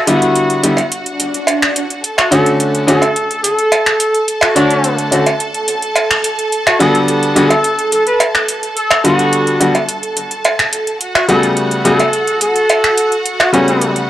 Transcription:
Already playing: F#4 F#5
0.07 D3 G3 B3 E4 F#4, closed hi-hat
0.22 closed hi-hat
0.36 closed hi-hat
0.50 closed hi-hat
0.63 D3 G3 B3 E4, closed hi-hat
0.77 closed hi-hat, cowbell
0.91 closed hi-hat, swell
1.06 closed hi-hat
1.20 closed hi-hat
1.34 closed hi-hat
1.47 closed hi-hat, cowbell
1.62 finger snap, closed hi-hat
1.76 closed hi-hat
1.90 closed hi-hat
2.03 A4 A5, closed hi-hat
2.18 F#4, finger snap, closed hi-hat, cowbell
2.31 D3 A3 C#4 F#4 A4, closed hi-hat
2.46 closed hi-hat
2.60 closed hi-hat
2.75 closed hi-hat
2.87 D3 A3 C#4 F#4 A4, closed hi-hat
3.02 closed hi-hat, cowbell
3.16 closed hi-hat
3.31 closed hi-hat
3.44 A4, closed hi-hat
3.59 closed hi-hat
3.72 closed hi-hat, cowbell
3.86 finger snap, closed hi-hat
4.00 closed hi-hat
4.14 closed hi-hat
4.28 closed hi-hat
4.41 F#4, finger snap, closed hi-hat, cowbell
4.55 D3 A3 D4 F#4 C#5, closed hi-hat
4.71 closed hi-hat
4.84 closed hi-hat
4.98 closed hi-hat
5.11 D3 A3 C#4 F#4, closed hi-hat
5.26 closed hi-hat, cowbell
5.40 closed hi-hat
5.54 closed hi-hat
5.68 closed hi-hat
5.82 closed hi-hat
5.96 closed hi-hat, cowbell
6.11 finger snap, closed hi-hat
6.24 closed hi-hat
6.39 closed hi-hat
6.52 closed hi-hat
6.66 F#4, finger snap, closed hi-hat, cowbell
6.79 D3 G3 B3 F#4 A4, closed hi-hat
6.95 closed hi-hat
7.08 closed hi-hat
7.23 closed hi-hat
7.35 D3 G3 B3 F#4 A4, closed hi-hat
7.50 closed hi-hat, cowbell
7.64 closed hi-hat
7.79 closed hi-hat
7.92 A4, closed hi-hat
8.07 B4, closed hi-hat
8.20 closed hi-hat, cowbell
8.35 finger snap, closed hi-hat
8.48 closed hi-hat
8.63 closed hi-hat
8.77 A4, closed hi-hat
8.91 finger snap, closed hi-hat, cowbell
9.04 D3 G3 B3 F#4, closed hi-hat
9.19 closed hi-hat
9.33 closed hi-hat
9.47 closed hi-hat
9.60 D3 G3 B3 F#4, closed hi-hat
9.75 closed hi-hat, cowbell
9.89 closed hi-hat
10.03 closed hi-hat
10.17 closed hi-hat
10.31 closed hi-hat
10.45 closed hi-hat, cowbell
10.59 finger snap, closed hi-hat
10.73 closed hi-hat
10.87 closed hi-hat
11.01 F#4 F#5, closed hi-hat
11.15 F#4, finger snap, closed hi-hat, cowbell
11.28 C#3 G3 A3 B3 F#4 A4, closed hi-hat
11.43 closed hi-hat
11.57 closed hi-hat
11.71 closed hi-hat
11.85 C#3 G3 A3 B3 F#4 A4, closed hi-hat
11.99 closed hi-hat, cowbell
12.13 closed hi-hat
12.27 closed hi-hat
12.41 A4, closed hi-hat
12.56 closed hi-hat
12.69 closed hi-hat, cowbell
12.84 finger snap, closed hi-hat
12.97 closed hi-hat
13.12 closed hi-hat
13.25 closed hi-hat
13.40 F#4, finger snap, closed hi-hat, cowbell
13.53 C#3 G3 A3 B3 C#4 F#4, closed hi-hat
13.68 closed hi-hat
13.81 closed hi-hat
13.96 closed hi-hat

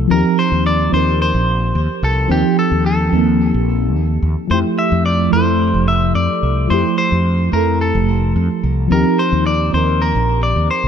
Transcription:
Already playing: F3 A3 E4 A4
0.07 D#2 F3 C4 A#4
0.12 D#4 G4
0.39 C5
0.52 D#2
0.66 D5
0.90 D#2 F3 C4
0.94 D#4 A#4 C5
1.22 C5
1.34 A#1
1.75 D#2
2.03 C2 A4
2.27 D#2 F3 C4
2.31 D#4 G4
2.59 A4
2.72 D#2
2.86 A4
3.10 D#2 F3 C4
3.14 A#3 D#4
3.54 A#1
3.95 D#2
4.22 D#2
4.48 F2 F3 A3 C5
4.52 E4 G4
4.79 E5
4.92 F2
5.06 D5
5.30 F2 F3 A3 C5
5.34 E4 A4
5.74 F1
5.88 E5
6.15 F2 D5
6.43 C2
6.67 F2 F3 A3 C5
6.72 E4 G4
6.98 C5
7.12 F2
7.50 F2 F3 A3 A#4
7.54 E4 A4
7.81 A4
7.95 F1
8.36 F2
8.63 C2
8.88 D#2 F3 C4
8.92 D#4 G4 A#4
9.19 C5
9.33 D#2
9.46 D5
9.70 D#2 F3 C4 C5
9.75 D#4 A#4
10.02 A#4
10.15 A#1
10.43 D5
10.56 D#2
10.71 C5
10.84 C2

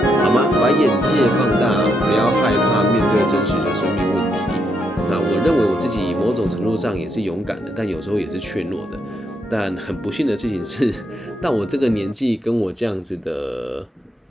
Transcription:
Already playing: F#4 D#5
0.02 C#2 C4 G#4 G#5 G#6, concert bass drum, snare
0.18 F#3 A#3 D#4 F#4 F#5 F#6
0.35 F#3 A#3 D#4 F4 F5 F6
0.51 C#2 A#3 D#4 F#4 D#5 D#6, concert bass drum, snare
0.68 F#3 A#3 D#4, snare
0.85 F#3 A#3 C#4 D#4 C#5 C#6, snare
1.01 C2 G#3 D#4 G#4 D#5 F#5 D#6, concert bass drum, snare, crash
1.18 F#3 G#3 D#4
1.26 C#4 C#5 C#6
1.34 F#3 G#3 D#4 D#5 D#6
1.50 C2 F4 F5 F6, concert bass drum, snare
1.67 F#3 G#3 D#4, snare
1.75 D#4 D#5 D#6
1.83 F#3 G#3 C4 D#4 C5 C6, snare
2.00 C2 C4 D#4 G#4 D#5 F#5 D#6, concert bass drum, snare
2.16 F#3 G#3 D#4
2.25 C#4 C#5 C#6
2.33 F#3 G#3 C4 D#4 C5 C6
2.49 C2 D#4 G#4 D#5 F#5 D#6, concert bass drum, snare
2.65 F#3 G#3 D#4, snare
2.82 F#3 G#3 D#4, snare
2.99 C#2 G#3 F4 G#4 F5 G#5, concert bass drum, snare, crash
3.15 F3 G#3 C4 C#4 C5 C6
3.32 F3 G#3 C#4 C#5 C#6
3.48 G#1 G#3 D#4 D#5 D#6, concert bass drum, snare
3.65 F3 G#3 C#4 C#5 C#6, snare
3.81 F3 G#3 A#3 C#4 A#4 A#5, snare
3.97 F#2 G#3 A#3 F#4 G#4 D#5 G#5, concert bass drum, snare
4.13 D#3 F#3 A#3 A#4 A#5
4.23 C#5
4.30 D#3 F#3 G#3 A#3 G#4 G#5
4.47 F#2 F#3 D#4 F#4 G#4 C5 F#5, concert bass drum, snare
4.64 D#3 G#3 C4, snare
4.72 A#3 A#4 A#5
4.80 D#3 G#3 C4 G#4 G#5, snare
4.97 F2 F3 C#4 F4 G#4 C#5 F5, concert bass drum, snare, crash
5.13 F3 G#3 C#4
5.30 F3 G#3 C#4
5.47 F2 G#3, concert bass drum, snare
5.63 F3 G#3 C4 C#4, snare
5.79 F3 G#3 C#4, snare
5.96 F2 D#4, concert bass drum, snare
6.12 F3 G#3 C#4
6.29 F3 G#3 A#3 C#4
6.45 F2 G#3, concert bass drum, snare
6.62 F3 G#3 A#3 C#4
6.78 F3 G#3 C#4
6.95 C#2 G#3, concert bass drum
7.11 C4 C#4 F4 G#4 G#5
7.27 C#4 F4 G#4 G#5, snare
7.44 G#1 D#4 A#4, concert bass drum
7.61 C#4 F4 G#4 G#5
7.76 A#3 C#4 F4 G#4 G#5, snare
7.93 C#2 G#3 G#4, concert bass drum
8.10 A#3 C#4 F4 G#4 G#5
8.26 G#3 C#4 F4 G#4 G#5, snare
8.42 G#1 F3 C#5, concert bass drum
8.59 F#3 C#4 F4 G#4 G#5
8.76 G#3 C#4 F4 G#4 G#5, snare
8.93 C#2 A#3, concert bass drum
9.09 A#3 D#4 G4 D#5
9.25 A#3 D#4 G4 D#5, snare
9.43 C#2 A#4, concert bass drum
9.59 A#3 D#4 G4 D#5
9.75 A#3 D#4 G4 D#5, snare
9.93 C#2, concert bass drum
10.08 A#3 D#4 G4 D#5
10.25 A#3 D#4 G4 D#5, snare
10.42 C#2 G4, concert bass drum
10.58 A#3 D#4 G4 D#5
10.75 A#3 D#4 G4 D#5, snare
10.91 C2 C4 G#4, concert bass drum
11.08 G#3 D#4 G#4 D#5
11.24 G#3 D#4 F4 G#4 D#5, snare
11.41 C2 F#4 A#4, concert bass drum
11.57 G#3 D#4 F4 G#4 D#5
11.74 G#3 C#4 D#4 G#4 D#5, snare
11.91 C2 C4 G#4, concert bass drum
12.07 G#3 C#4 D#4 G#4 D#5

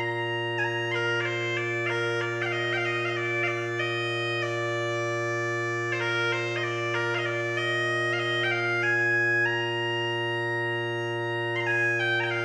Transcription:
Already playing: A#2
0.00 A#5
0.59 G#5
0.64 A#5
0.91 A#4 C6
1.21 D5
1.25 C5
1.57 D5
1.86 A#4 F5
2.21 D5
2.42 F5 G5
2.52 D#5
2.73 G5
2.77 F5
2.85 D#5
3.05 D#5 F5
3.16 D5
3.43 F5
3.47 D5
3.79 D#5
4.42 D5
5.92 C5
6.00 A#4
6.32 C5
6.56 D#5
6.63 D5
6.94 A#4
7.15 D#5 F5
7.26 D5
7.57 D#5
8.13 F5
8.19 D#5
8.43 G5
8.51 F5
8.83 G#5
9.46 A#5
11.56 C6
11.60 A#5
11.67 G#5
11.99 G5
12.20 G5 A#5
12.31 F5

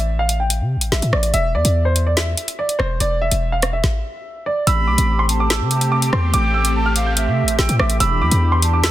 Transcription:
Already playing: A1 E5
0.19 F5
0.29 closed hi-hat
0.40 G5
0.50 closed hi-hat
0.61 C3
0.76 A1
0.81 closed hi-hat
0.92 A1 E5, snare
1.02 A2, closed hi-hat
1.13 A1 D5, cross-stick
1.23 closed hi-hat
1.34 E1 E5, closed hi-hat
1.54 E2 D5
1.65 E2, closed hi-hat
1.85 C5
1.96 closed hi-hat
2.07 D5
2.17 E5, snare, closed hi-hat
2.37 closed hi-hat
2.48 closed hi-hat
2.59 D5
2.69 closed hi-hat
2.79 E1 C5, cross-stick
3.00 E1 D5, closed hi-hat
3.22 E5
3.31 E1, closed hi-hat
3.52 F5
3.62 cross-stick, closed hi-hat
3.73 E5
3.84 kick, snare
4.46 D5
4.67 A1 A3 C4 G4 B5 E6, closed hi-hat
4.87 B1 D6
4.98 A1, closed hi-hat
5.19 C6
5.29 A5, closed hi-hat
5.40 D6
5.50 E6, snare, closed hi-hat
5.61 C3
5.71 closed hi-hat
5.81 closed hi-hat
5.92 D6
6.02 closed hi-hat
6.13 E2 G5 C6, cross-stick
6.34 A1 G5 D6, closed hi-hat
6.54 E6
6.65 closed hi-hat
6.75 A5
6.86 F6
6.96 F5, closed hi-hat
7.06 G6
7.17 E5, closed hi-hat
7.27 C3
7.43 A1
7.48 closed hi-hat
7.59 A1 G5 E6, snare
7.69 A2, closed hi-hat
7.79 A1 E5 D6, cross-stick
7.90 closed hi-hat
8.00 E1 E3 D4 G4 B5 E6, closed hi-hat
8.21 E2 D6
8.31 E2, closed hi-hat
8.52 C6
8.62 A5, closed hi-hat
8.73 D6
8.84 E6, snare, closed hi-hat

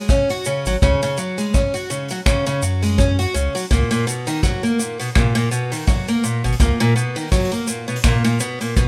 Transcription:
0.09 C#4, kick, shaker
0.29 F#4, open hi-hat, shaker
0.45 C#3, shaker
0.65 G#1 F#3, open hi-hat, shaker
0.82 C#2 C#3, kick, shaker
1.02 C#3, open hi-hat, shaker
1.17 F#3, shaker
1.38 G#3, open hi-hat, shaker
1.54 C#4, kick, shaker
1.74 F#4, open hi-hat, shaker
1.90 C#3, shaker
2.08 F#3, open hi-hat, shaker
2.26 C#3, finger snap, kick, shaker
2.46 C#3, open hi-hat, shaker
2.62 F#2 F#3, shaker
2.83 G#3, open hi-hat, shaker
2.98 C#4, kick, shaker
3.19 F#4, open hi-hat, shaker
3.34 C#2 C#3, shaker
3.55 F#3, open hi-hat, shaker
3.71 C#2 A#2, kick, shaker
3.91 A#2, open hi-hat, shaker
4.07 B2, shaker
4.27 D#3, open hi-hat, shaker
4.43 F#3, kick, shaker
4.63 A#3, open hi-hat, shaker
4.79 A#2, shaker
4.99 B2, open hi-hat, shaker
5.15 A#2, finger snap, kick, shaker
5.35 A#2, open hi-hat, shaker
5.51 B2, shaker
5.71 D#3, open hi-hat, shaker
5.87 F#3, kick, shaker
6.07 A#3, open hi-hat, shaker
6.24 A#2, shaker
6.44 G#1 B2, shaker
6.52 open hi-hat
6.60 C#2 A#2, kick, shaker
6.80 A#2, open hi-hat, shaker
6.96 B2, shaker
7.16 D#3, open hi-hat, shaker
7.21 open hi-hat
7.27 open hi-hat
7.32 F#3, kick, open hi-hat, shaker
7.39 open hi-hat
7.45 open hi-hat
7.52 A#3, open hi-hat, shaker
7.67 A#2, shaker
7.88 B2, shaker
7.96 open hi-hat
8.04 A#2, finger snap, kick, shaker
8.24 A#2, open hi-hat, shaker
8.40 B2, shaker
8.61 A#2, open hi-hat, shaker
8.77 B2, kick, shaker

